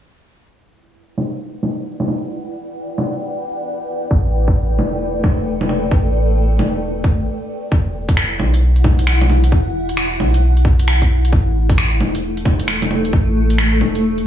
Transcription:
0.50 5.40 E4 medium
0.71 7.27 B4 medium
0.92 4.11 F#5 medium
1.18 7.26 D5 medium
1.18 low bongo medium
1.38 7.27 G5 medium
1.63 low bongo medium
2.00 low bongo medium
2.08 low bongo soft
2.98 low bongo medium
4.11 4.80 A1 medium
4.11 7.27 A3 medium
4.11 kick loud
4.20 7.27 A4 medium
4.48 kick loud
4.79 5.90 E1 medium
4.79 low bongo medium
5.24 kick loud
5.24 low bongo medium
5.61 low bongo medium
5.69 low bongo soft
5.91 6.60 A1 medium
5.91 kick loud
6.59 7.20 E1 medium
6.59 low bongo medium
7.04 kick loud
7.18 7.27 A1 medium
7.72 8.41 E1 medium
7.72 12.67 E4 medium
7.72 kick loud
8.09 kick loud
8.09 closed hi-hat medium
8.13 11.33 F#5 medium
8.13 finger snap loud
8.39 9.51 B1 medium
8.39 low bongo medium
8.54 closed hi-hat medium
8.76 closed hi-hat soft
8.84 kick loud
8.84 low bongo medium
8.99 closed hi-hat medium
9.07 finger snap loud
9.21 closed hi-hat soft
9.21 low bongo medium
9.30 low bongo medium
9.44 closed hi-hat medium
9.52 10.21 E1 medium
9.52 kick loud
9.89 closed hi-hat medium
9.97 finger snap loud
10.20 11.31 B1 medium
10.20 low bongo medium
10.34 closed hi-hat medium
10.57 closed hi-hat soft
10.65 kick loud
10.80 closed hi-hat medium
10.88 finger snap loud
11.02 kick medium
11.02 closed hi-hat soft
11.25 closed hi-hat medium
11.32 12.02 A1 medium
11.32 14.27 A3 medium
11.32 kick loud
11.64 14.27 A4 medium
11.70 kick loud
11.70 closed hi-hat medium
11.78 finger snap loud
12.00 13.12 E1 medium
12.00 low bongo medium
12.15 closed hi-hat medium
12.37 closed hi-hat soft
12.45 kick loud
12.45 low bongo medium
12.60 closed hi-hat medium
12.68 finger snap loud
12.82 closed hi-hat soft
12.82 low bongo medium
12.91 low bongo soft
13.05 closed hi-hat medium
13.13 13.82 A1 medium
13.13 kick loud
13.50 closed hi-hat medium
13.58 finger snap loud
13.81 14.27 E1 medium
13.81 low bongo medium
13.95 closed hi-hat medium
14.18 closed hi-hat soft

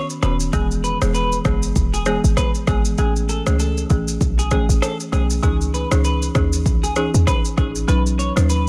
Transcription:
0.10 shaker medium
0.23 0.50 D#1 loud
0.23 0.43 D#3 medium
0.23 0.43 B3 medium
0.23 0.43 C#4 medium
0.23 0.43 F#4 medium
0.23 0.36 B4 medium
0.23 cross-stick medium
0.23 shaker soft
0.40 shaker medium
0.53 0.96 E1 loud
0.53 0.97 E3 medium
0.53 0.98 G#3 medium
0.53 0.98 B3 medium
0.53 0.66 G#4 loud
0.53 0.98 G#4 medium
0.53 kick loud
0.53 shaker medium
0.71 shaker soft
0.84 0.97 B4 medium
0.84 shaker soft
1.02 1.40 E1 medium
1.02 1.18 E3 medium
1.02 1.18 G#3 medium
1.02 1.18 B3 medium
1.02 1.18 G#4 medium
1.02 cross-stick loud
1.02 shaker medium
1.14 1.37 B4 medium
1.14 shaker medium
1.32 shaker soft
1.45 1.72 F#1 medium
1.45 1.65 E3 medium
1.45 1.65 G#3 medium
1.45 1.66 B3 medium
1.45 1.66 G#4 medium
1.45 kick medium
1.45 cross-stick loud
1.45 shaker medium
1.63 shaker loud
1.76 2.18 E1 medium
1.76 kick loud
1.76 shaker medium
1.94 2.03 G#4 medium
1.94 shaker medium
2.06 2.27 E3 medium
2.06 2.27 G#3 medium
2.06 2.27 B3 medium
2.06 2.19 G#4 medium
2.06 2.27 G#4 medium
2.06 cross-stick medium
2.06 shaker medium
2.24 2.36 G#1 loud
2.24 shaker medium
2.37 2.50 B4 medium
2.37 kick medium
2.37 cross-stick medium
2.37 shaker medium
2.55 shaker soft
2.67 2.95 G#1 medium
2.67 2.96 E3 medium
2.67 2.96 G#3 medium
2.67 2.97 B3 medium
2.67 2.81 G#4 medium
2.67 2.97 G#4 medium
2.67 kick medium
2.67 cross-stick medium
2.67 shaker soft
2.85 shaker medium
2.98 3.41 A1 loud
2.98 3.42 E3 medium
2.98 3.43 A3 medium
2.98 3.43 C#4 medium
2.98 3.11 G#4 loud
2.98 3.43 G#4 loud
2.98 shaker medium
3.16 shaker soft
3.29 3.42 A4 medium
3.29 shaker soft
3.47 3.85 C#2 medium
3.47 3.63 E3 medium
3.47 3.63 A3 medium
3.47 3.63 C#4 medium
3.47 3.63 G#4 medium
3.47 cross-stick loud
3.47 shaker medium
3.60 3.82 A4 medium
3.60 shaker medium
3.77 shaker soft
3.90 4.17 A1 medium
3.90 4.10 E3 medium
3.90 4.10 A3 medium
3.90 4.11 C#4 medium
3.90 4.11 G#4 medium
3.90 kick medium
3.90 shaker medium
4.08 shaker loud
4.21 4.63 B1 loud
4.21 kick loud
4.21 shaker medium
4.39 4.48 G#4 medium
4.39 shaker medium
4.51 4.72 E3 medium
4.51 4.72 A3 medium
4.51 4.72 C#4 medium
4.51 4.64 G#4 medium
4.51 4.72 G#4 medium
4.51 kick medium
4.51 cross-stick medium
4.51 shaker medium
4.69 4.80 A1 medium
4.69 shaker medium
4.82 4.95 A4 medium
4.82 cross-stick medium
4.82 shaker medium
5.00 shaker medium
5.12 5.40 B1 medium
5.12 5.41 E3 medium
5.12 5.41 A3 medium
5.12 5.41 C#4 medium
5.12 5.26 G#4 medium
5.12 5.41 G#4 medium
5.12 cross-stick medium
5.12 shaker soft
5.30 shaker medium
5.43 5.86 C#2 loud
5.43 5.87 E3 medium
5.43 5.87 C#4 medium
5.43 5.87 D#4 medium
5.43 5.56 G#4 loud
5.43 5.88 G#4 loud
5.43 kick loud
5.43 shaker medium
5.61 shaker soft
5.74 5.87 B4 medium
5.74 shaker soft
5.91 6.30 C#2 medium
5.91 6.08 E3 medium
5.91 6.08 C#4 medium
5.91 6.08 D#4 medium
5.91 6.08 G#4 medium
5.91 cross-stick loud
5.91 shaker medium
6.04 6.27 B4 medium
6.04 shaker medium
6.22 shaker soft
6.35 6.67 D#2 medium
6.35 6.55 E3 medium
6.35 6.55 C#4 medium
6.35 6.55 D#4 medium
6.35 6.55 G#4 medium
6.35 kick medium
6.35 cross-stick loud
6.35 shaker soft
6.53 shaker loud
6.66 7.08 C#2 loud
6.66 kick loud
6.66 shaker medium
6.83 6.93 G#4 medium
6.83 shaker medium
6.96 7.17 E3 medium
6.96 7.17 C#4 medium
6.96 7.17 D#4 medium
6.96 7.09 G#4 medium
6.96 7.17 G#4 medium
6.96 cross-stick medium
6.96 shaker medium
7.14 7.26 E2 medium
7.14 shaker medium
7.27 7.40 B4 medium
7.27 kick medium
7.27 cross-stick medium
7.27 shaker medium
7.45 shaker medium
7.57 7.85 A1 loud
7.57 7.86 E3 medium
7.57 7.86 C#4 medium
7.57 7.86 D#4 medium
7.57 7.86 G#4 medium
7.57 7.71 G#4 medium
7.57 kick loud
7.57 cross-stick medium
7.57 shaker medium
7.75 shaker medium
7.88 8.31 B1 loud
7.88 8.32 F#3 medium
7.88 8.32 C#4 medium
7.88 8.32 D#4 medium
7.88 8.01 B4 loud
7.88 8.32 B4 loud
7.88 shaker medium
8.06 shaker soft
8.19 8.32 C#5 medium
8.19 shaker soft
8.36 8.68 D#2 medium
8.36 8.53 F#3 medium
8.36 8.53 C#4 medium
8.36 8.53 D#4 medium
8.36 8.53 B4 medium
8.36 cross-stick loud
8.36 shaker medium
8.50 8.68 B4 medium
8.50 shaker medium

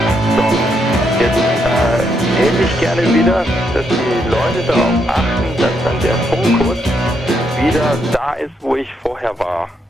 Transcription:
0.00 0.48 E3 loud
0.00 0.50 A3 medium
0.00 0.51 C#4 medium
0.00 0.53 E4 medium
0.00 shaker soft
0.07 0.27 A1 medium
0.07 0.47 A4 loud
0.07 kick loud
0.07 open hi-hat medium
0.07 shaker loud
0.22 shaker soft
0.29 0.48 A2 medium
0.29 shaker medium
0.41 shaker soft
0.49 0.68 E1 medium
0.49 0.92 E3 medium
0.49 0.74 A3 medium
0.49 0.72 C#4 medium
0.49 0.70 A4 loud
0.49 snare loud
0.49 open hi-hat medium
0.49 shaker loud
0.53 0.71 E4 medium
0.70 0.90 E1 loud
0.70 0.92 C#4 medium
0.70 0.97 E4 medium
0.70 0.92 A4 loud
0.70 shaker medium
0.75 0.93 A3 medium
0.93 1.12 E1 medium
0.93 1.33 E3 loud
0.93 1.18 G3 loud
0.93 1.16 B3 loud
0.93 1.74 E4 medium
0.93 kick loud
0.93 open hi-hat medium
0.93 shaker medium
0.97 1.14 E4 loud
1.02 shaker soft
1.12 1.32 E1 medium
1.12 1.37 E4 medium
1.12 shaker medium
1.17 1.34 G3 medium
1.17 1.36 B3 medium
1.24 kick medium
1.24 shaker soft
1.33 1.54 E1 medium
1.33 1.77 E3 loud
1.33 1.58 G3 loud
1.33 1.56 B3 loud
1.33 snare loud
1.33 open hi-hat medium
1.33 shaker loud
1.39 1.55 E4 loud
1.46 shaker soft
1.56 1.75 E1 medium
1.56 2.19 G3 medium
1.56 2.21 B3 medium
1.56 2.22 E4 medium
1.56 shaker medium
1.66 shaker soft
1.75 1.96 E1 loud
1.75 kick loud
1.75 open hi-hat medium
1.75 shaker medium
1.98 2.17 E2 medium
1.98 shaker medium
2.11 snare soft
2.18 2.38 B1 loud
2.18 2.60 E3 medium
2.18 2.44 G3 medium
2.18 2.43 B3 medium
2.18 snare medium
2.18 shaker loud
2.23 2.39 E4 medium
2.29 snare medium
2.29 shaker soft
2.40 2.60 B1 medium
2.40 2.62 B3 medium
2.40 2.61 E4 medium
2.40 snare loud
2.40 shaker medium
2.45 2.63 G3 medium
2.52 snare loud
2.52 shaker soft
2.62 2.82 E1 medium
2.62 2.83 E2 loud
2.62 kick loud
2.62 crash loud
2.62 crash medium
2.84 3.03 E1 medium
2.84 3.02 E2 medium
2.84 crash medium
3.04 3.24 A#1 loud
3.04 3.25 A#2 loud
3.04 snare loud
3.04 crash medium
3.26 kick medium
3.26 crash medium
3.46 3.66 B1 loud
3.46 3.67 B2 loud
3.46 kick loud
3.46 crash medium
3.67 3.88 E1 medium
3.67 3.85 E2 medium
3.67 kick medium
3.67 crash medium
3.89 4.29 E1 loud
3.89 4.29 E2 loud
3.89 snare loud
3.89 crash medium
4.11 crash medium
4.21 kick medium
4.31 4.51 E1 loud
4.31 4.50 E2 loud
4.31 kick loud
4.31 crash medium
4.51 4.72 E1 medium
4.51 4.69 E2 medium
4.51 crash medium
4.73 4.93 A#1 medium
4.73 4.94 A#2 loud
4.73 snare loud
4.73 crash medium
4.95 kick medium
4.95 crash medium
5.16 5.36 B1 loud
5.16 5.37 B2 loud
5.16 kick loud
5.16 crash medium
5.37 5.57 E1 medium
5.37 5.54 E2 medium
5.37 kick loud
5.37 crash medium
5.57 5.98 E1 loud
5.57 5.99 E2 loud
5.57 snare loud
5.57 crash medium
5.79 crash medium
5.90 kick medium
6.00 6.20 E1 loud
6.00 6.21 E2 loud
6.00 kick loud
6.00 crash medium
6.00 shaker medium
6.12 shaker soft
6.22 6.41 E1 medium
6.22 6.39 E2 medium
6.22 crash medium
6.22 shaker medium
6.42 6.62 A#1 medium
6.42 6.64 A#2 loud
6.42 snare loud
6.42 crash medium
6.42 shaker loud
6.64 kick medium
6.64 crash medium
6.64 shaker medium
6.75 shaker soft
6.85 7.05 B1 loud
6.85 7.05 B2 loud
6.85 kick loud
6.85 crash medium
6.85 shaker medium
6.97 shaker soft
7.06 7.26 E1 medium
7.06 7.23 E2 medium
7.06 kick medium
7.06 crash medium
7.06 shaker medium
7.27 7.66 E1 medium
7.27 7.68 E2 loud
7.27 snare loud
7.27 crash medium
7.27 shaker loud
7.41 shaker soft
7.49 crash medium
7.49 shaker medium
7.59 kick medium
7.70 7.89 E1 loud
7.70 7.89 E2 loud
7.70 kick loud
7.70 snare medium
7.70 shaker loud
7.81 snare medium
7.81 shaker soft
7.90 8.10 E1 medium
7.90 8.07 E2 medium
7.90 shaker medium
8.02 snare medium
8.02 shaker soft

